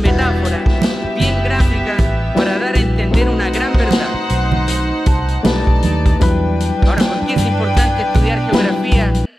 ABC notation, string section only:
X:1
M:4/4
L:1/8
Q:"Swing 16ths" 1/4=78
K:Em
V:1 name="String section"
[B,Ge]8 | [^Dcf]6 [D=da]2 | [DBg]8 |]